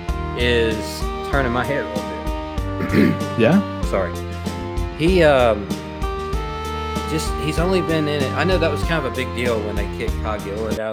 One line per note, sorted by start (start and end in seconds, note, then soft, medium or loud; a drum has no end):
0.07 0.38 D#2 medium
0.07 0.40 D#3 medium
0.07 0.40 G3 medium
0.07 0.40 A#3 medium
0.07 0.54 D#4 medium
0.07 0.40 D#4 medium
0.07 0.40 F4 medium
0.07 0.54 G4 medium
0.07 0.38 G4 medium
0.07 2.56 A#4 medium
0.07 0.54 A#4 loud
0.07 2.56 D#5 medium
0.07 3.79 G5 medium
0.07 2.55 D#6 medium
0.07 kick loud
0.07 closed hi-hat medium
0.38 1.30 D#2 medium
0.38 1.96 G3 medium
0.38 0.71 A#3 soft
0.38 1.02 D#4 medium
0.38 0.72 D#4 soft
0.38 0.71 G4 medium
0.38 closed hi-hat medium
0.71 1.02 D#3 medium
0.71 1.03 G3 medium
0.71 1.03 A#3 medium
0.71 1.16 D#4 medium
0.71 1.03 D#4 medium
0.71 1.16 G4 medium
0.71 1.02 G4 medium
0.71 1.16 A#4 medium
0.71 snare loud
0.71 closed hi-hat medium
1.00 1.33 G4 loud
1.00 1.34 G4 medium
1.00 kick medium
1.00 closed hi-hat medium
1.04 1.33 A#3 soft
1.04 1.34 D#4 medium
1.32 2.54 D#2 medium
1.32 1.65 G3 medium
1.32 1.65 A#3 medium
1.32 1.56 D#4 medium
1.32 1.64 D#4 medium
1.32 1.64 F4 loud
1.32 1.56 G4 medium
1.32 1.63 G4 medium
1.32 1.56 A#4 medium
1.32 kick loud
1.32 closed hi-hat medium
1.63 1.94 A#3 soft
1.63 2.24 D#4 loud
1.63 1.87 D#4 medium
1.63 1.95 D#4 soft
1.63 1.95 G4 medium
1.63 1.87 G4 medium
1.63 1.87 A4 medium
1.63 closed hi-hat medium
1.94 2.27 D#3 medium
1.94 2.27 G3 medium
1.94 2.27 A#3 medium
1.94 2.41 D#4 medium
1.94 2.26 D#4 medium
1.94 2.41 G4 medium
1.94 2.24 G4 medium
1.94 2.41 A#4 medium
1.94 snare loud
1.94 closed hi-hat medium
2.25 2.57 A#3 soft
2.25 2.58 D#4 medium
2.25 2.58 D#4 soft
2.25 2.57 G4 soft
2.25 kick medium
2.25 closed hi-hat medium
2.56 2.89 G2 medium
2.56 2.87 G2 medium
2.56 2.89 D3 medium
2.56 2.90 G3 medium
2.56 2.89 A#3 medium
2.56 3.83 D4 medium
2.56 3.03 D4 medium
2.56 2.88 D4 medium
2.56 3.03 G4 medium
2.56 2.87 G4 medium
2.56 3.81 A#4 medium
2.56 3.03 A#4 loud
2.56 3.82 D5 medium
2.56 3.81 D6 medium
2.56 kick loud
2.56 closed hi-hat medium
2.88 3.79 G2 medium
2.88 3.20 G3 soft
2.88 3.20 A#3 soft
2.88 3.21 D4 soft
2.88 3.20 G4 medium
2.88 closed hi-hat medium
3.19 3.52 G2 medium
3.19 3.52 D3 medium
3.19 3.52 G3 medium
3.19 3.52 A#3 medium
3.19 3.65 D4 medium
3.19 3.51 D4 medium
3.19 3.65 G4 medium
3.19 3.51 G4 medium
3.19 3.65 A#4 medium
3.19 snare loud
3.19 closed hi-hat medium
3.51 3.82 G3 soft
3.51 3.83 A#3 soft
3.51 3.83 D4 medium
3.51 3.83 G4 medium
3.51 3.83 A#4 medium
3.51 closed hi-hat medium
3.82 4.57 F2 medium
3.82 4.14 F3 medium
3.82 4.18 C4 medium
3.82 4.05 C4 medium
3.82 4.15 C4 medium
3.82 4.05 F4 medium
3.82 4.14 F4 medium
3.82 4.05 A4 medium
3.82 5.07 A4 medium
3.82 4.12 A4 medium
3.82 5.07 C5 medium
3.82 5.07 F5 medium
3.82 5.07 C6 medium
3.82 kick loud
3.82 closed hi-hat medium
4.13 4.36 C4 medium
4.13 4.45 C4 soft
4.13 4.36 F4 medium
4.13 4.45 F4 medium
4.13 4.37 A4 medium
4.13 4.45 A4 medium
4.13 closed hi-hat medium
4.31 snare soft
4.44 4.77 F3 medium
4.44 4.90 C4 medium
4.44 4.77 C4 medium
4.44 4.90 F4 medium
4.44 4.76 F4 medium
4.44 4.90 A4 medium
4.44 4.74 A4 medium
4.44 snare loud
4.44 closed hi-hat medium
4.61 4.75 G2 medium
4.76 4.91 F2 medium
4.76 5.07 C4 soft
4.76 5.08 F4 medium
4.76 5.08 A4 soft
4.76 kick medium
4.76 closed hi-hat medium
4.92 5.07 D#2 medium
5.06 5.37 D#2 medium
5.06 5.38 D#3 medium
5.06 5.39 G3 medium
5.06 8.78 A#3 medium
5.06 5.39 A#3 medium
5.06 5.52 D#4 loud
5.06 5.38 D#4 medium
5.06 5.52 G4 medium
5.06 5.37 G4 medium
5.06 5.52 A#4 loud
5.06 7.55 D#5 medium
5.06 8.78 G5 medium
5.06 7.54 D#6 medium
5.06 kick loud
5.06 closed hi-hat medium
5.38 6.29 D#2 medium
5.38 6.96 G3 medium
5.38 5.68 A#3 medium
5.38 5.69 D#4 medium
5.38 5.69 G4 medium
5.38 closed hi-hat medium
5.69 6.01 D#3 medium
5.69 6.01 G3 medium
5.69 6.01 A#3 medium
5.69 6.15 D#4 medium
5.69 6.01 D#4 medium
5.69 6.15 G4 medium
5.69 5.99 G4 medium
5.69 6.15 A#4 medium
5.69 snare loud
5.69 closed hi-hat medium
6.01 6.32 A#3 soft
6.01 6.32 D#4 soft
6.01 6.33 G4 soft
6.01 6.36 G4 loud
6.01 kick medium
6.01 closed hi-hat medium
6.18 snare soft
6.32 7.54 D#2 medium
6.32 6.64 G3 medium
6.32 6.64 A#3 medium
6.32 6.55 D#4 medium
6.32 6.64 D#4 medium
6.32 6.55 G4 medium
6.32 6.62 G4 medium
6.32 7.28 A4 loud
6.32 6.55 A#4 medium
6.32 kick loud
6.32 closed hi-hat medium
6.64 6.94 A#3 soft
6.64 6.87 D#4 medium
6.64 6.95 D#4 medium
6.64 6.95 G4 medium
6.64 6.87 G4 medium
6.64 6.87 A#4 medium
6.64 closed hi-hat medium
6.94 7.26 D#3 medium
6.94 7.27 G3 medium
6.94 7.41 A#3 medium
6.94 7.27 A#3 medium
6.94 7.41 D#4 medium
6.94 7.27 D#4 medium
6.94 7.40 G4 medium
6.94 7.25 G4 medium
6.94 snare loud
6.94 closed hi-hat medium
7.27 7.58 A#3 soft
7.27 7.59 D#4 soft
7.27 7.58 G4 medium
7.27 8.20 G4 loud
7.27 kick medium
7.27 closed hi-hat medium
7.56 7.89 G2 medium
7.56 7.87 G2 medium
7.56 7.89 D3 medium
7.56 7.90 G3 medium
7.56 7.89 A#3 medium
7.56 8.03 D4 medium
7.56 7.89 D4 medium
7.56 8.03 G4 medium
7.56 7.88 G4 medium
7.56 8.03 A#4 loud
7.56 8.81 D5 medium
7.56 8.81 D6 medium
7.56 kick loud
7.56 closed hi-hat medium
7.89 8.79 G2 medium
7.89 8.20 G3 soft
7.89 8.20 A#3 soft
7.89 8.21 D4 medium
7.89 8.20 G4 medium
7.89 closed hi-hat medium
8.20 8.52 G2 medium
8.20 8.52 D3 medium
8.20 8.52 G3 medium
8.20 8.51 A#3 medium
8.20 8.65 D4 medium
8.20 8.50 D4 medium
8.20 8.65 G4 medium
8.20 8.85 G4 medium
8.20 8.49 G4 medium
8.20 8.65 C5 medium
8.20 snare loud
8.20 closed hi-hat medium
8.51 8.82 G3 soft
8.51 8.82 A#3 soft
8.51 8.83 D4 soft
8.51 8.82 G4 medium
8.51 8.83 A#4 medium
8.51 kick medium
8.51 closed hi-hat medium
8.82 10.04 F2 medium
8.82 9.14 F3 medium
8.82 9.05 C4 medium
8.82 9.14 C4 medium
8.82 9.05 F4 medium
8.82 9.14 F4 medium
8.82 9.13 F4 medium
8.82 10.06 A4 medium
8.82 9.05 A4 medium
8.82 9.12 A4 medium
8.82 10.06 C5 medium
8.82 10.06 F5 medium
8.82 10.06 C6 medium
8.82 kick loud
8.82 closed hi-hat medium
9.13 9.36 C4 medium
9.13 9.73 C4 medium
9.13 9.44 C4 soft
9.13 9.36 F4 medium
9.13 9.45 F4 soft
9.13 9.45 A4 medium
9.13 9.36 A4 medium
9.13 closed hi-hat medium
9.45 9.76 F3 medium
9.45 9.90 C4 medium
9.45 9.77 C4 medium
9.45 9.90 F4 medium
9.45 9.76 F4 medium
9.45 9.90 A4 medium
9.45 9.74 A4 medium
9.45 snare loud
9.45 closed hi-hat medium
9.76 10.08 C4 soft
9.76 10.08 F4 soft
9.76 10.07 A4 medium
9.76 kick medium
9.76 closed hi-hat medium
10.07 10.37 D#2 medium
10.07 10.38 D#3 medium
10.07 10.39 G3 medium
10.07 10.39 A#3 medium
10.07 10.52 D#4 loud
10.07 10.38 D#4 loud
10.07 10.52 G4 medium
10.07 10.36 G4 loud
10.07 10.52 A#4 loud
10.07 10.77 A#4 medium
10.07 10.77 G5 medium
10.07 10.77 D#6 medium
10.07 kick loud
10.07 closed hi-hat medium
10.38 10.77 D#2 medium
10.38 10.77 G3 medium
10.38 10.69 A#3 medium
10.38 10.70 D#4 medium
10.38 10.69 G4 medium
10.38 closed hi-hat medium
10.56 snare soft
10.69 10.77 D#3 medium
10.69 10.77 G3 medium
10.69 10.77 A#3 medium
10.69 10.77 D#4 medium
10.69 10.77 G4 medium
10.69 10.77 G4 loud
10.69 10.77 A#4 loud
10.69 snare loud
10.69 closed hi-hat medium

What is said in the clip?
is turning my head a little bit. Yeah. Sorry. He um just he's only been in it. I know that was kind of a big deal when they kicked Todd Gilliland out